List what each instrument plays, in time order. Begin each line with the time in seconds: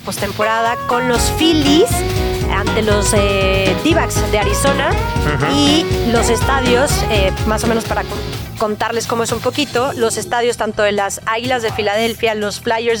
0.41 clean electric guitar C#5
0.93 clean electric guitar A#4
1.15 fingered electric bass F#1, upright piano F#3 A#3 C#4 F#4, clean electric guitar G#4, kick, closed hi-hat
1.28 closed hi-hat
1.39 upright piano F#3 A#3 C#4 F#4, clean electric guitar F#4, closed hi-hat
1.52 fingered electric bass F#1
1.65 upright piano F#3 A#3 C#4 G#4, clean electric guitar C#4 F4 F#4 A#4, snare, closed hi-hat
1.80 snare
1.90 fingered electric bass A#1, upright piano F#3 A#3 C#4 F4, clean electric guitar F#4, kick, closed hi-hat
2.03 fingered electric bass G#1
2.16 fingered electric bass F#1, upright piano F#3 B3 D#4 F#4, kick, closed hi-hat
2.41 upright piano F#3 B3 D#4 G#4, kick, closed hi-hat
2.54 fingered electric bass F#1
2.66 upright piano F#3 B3 D#4 G#4, clean electric guitar D#4 F#4 A#4 B4, snare, closed hi-hat
2.79 snare
2.90 fingered electric bass A1, upright piano F#3 B3 D#4 F#4, clean electric guitar B4, kick, closed hi-hat
3.16 fingered electric bass G#1, upright piano G#3 B3 D#4 G#4, clean electric guitar D#5, kick, closed hi-hat
3.29 closed hi-hat
3.41 upright piano G#3 B3 D#4 G#4, kick, closed hi-hat
3.54 fingered electric bass G#1
3.65 upright piano G#3 B3 D#4 G#4, clean electric guitar D#4 G#4 B4, snare, closed hi-hat
3.80 snare
3.91 fingered electric bass A#1, upright piano G#3 B3 D#4 G#4, kick, closed hi-hat
4.03 fingered electric bass G#1
4.15 upright piano G#3 B3 D#4 G#4, kick, closed hi-hat
4.40 fingered electric bass A#1, upright piano G#3 B3 D#4 G#4, clean electric guitar B4 C#5, vibraphone C#5, kick, closed hi-hat
4.65 upright piano G#3 B3 D#4 F4, clean electric guitar D#4 G#4 B4, snare, closed hi-hat
4.78 clean electric guitar D#4, snare
4.90 fingered electric bass G1, upright piano G#3 B3 D#4 G#4, vibraphone A#4, clean electric guitar A#4, kick, closed hi-hat
5.15 fingered electric bass F#1, upright piano F#3 A#3 C#4 F#4, string section A#4 F#5 C#6, kick, closed hi-hat
5.28 closed hi-hat
5.40 upright piano F#3 A#3 C#4 F#4, vibraphone G#4, clean electric guitar G#4, closed hi-hat
5.53 fingered electric bass F#1
5.65 upright piano F#3 A#3 C#4 F#4, clean electric guitar C#4 F#4 A#4, snare, closed hi-hat
5.80 snare
5.90 fingered electric bass A#1, upright piano F#3 A#3 C#4 F#4, kick, closed hi-hat
6.03 fingered electric bass G#1, clean electric guitar F4
6.15 fingered electric bass F#1, upright piano F#3 B3 D#4 F#4, string section B3 F#5 D#6, vibraphone B4, clean electric guitar B4, kick, closed hi-hat
6.40 upright piano F#3 B3 D#4 G#4, vibraphone A#4, clean electric guitar A#4, kick, closed hi-hat
6.53 fingered electric bass F#1
6.65 upright piano F#3 B3 D#4 G#4, clean electric guitar D#4 F#4 B4, snare, closed hi-hat
6.78 snare
6.90 fingered electric bass D2, upright piano F#3 B3 D#4 F#4, vibraphone G#4, clean electric guitar G#4, kick, closed hi-hat
7.15 fingered electric bass C#2, upright piano G#3 C#4 F4 G#4, string section C#5 G#5 F6, kick, closed hi-hat
7.28 closed hi-hat
7.40 upright piano G#3 C#4 F4 G#4, kick, closed hi-hat
7.52 fingered electric bass C#2
7.64 upright piano G#3 C#4 F4 A#4, clean electric guitar F4 G#4 C#5, snare, closed hi-hat
7.90 fingered electric bass D#2, upright piano G#3 C#4 F4 G#4, kick, closed hi-hat
8.02 fingered electric bass C#2, clean electric guitar F#4
8.15 upright piano G#3 C#4 F4 G#4, kick, closed hi-hat
8.27 fingered electric bass C#3
8.40 fingered electric bass C#2, upright piano G#3 C#4 F4 G#4, kick, closed hi-hat
8.52 closed hi-hat
8.64 upright piano G#3 C#4 F4 G#4, clean electric guitar F4 G#4 C#5, horn section F4 G#4 C#5, snare, closed hi-hat
8.77 fingered electric bass C#2
8.89 fingered electric bass C#3, upright piano G#3 C#4 F4 B4, horn section F4 G#4 C#5, snare, closed hi-hat
9.03 snare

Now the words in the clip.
postemporada con los Phillies ante los eh, D-backs de Arizona y los estadios, eh, más o menos para con- contarles cómo es un poquito, los estadios tanto de las Águilas de Filadelfia, los Flyers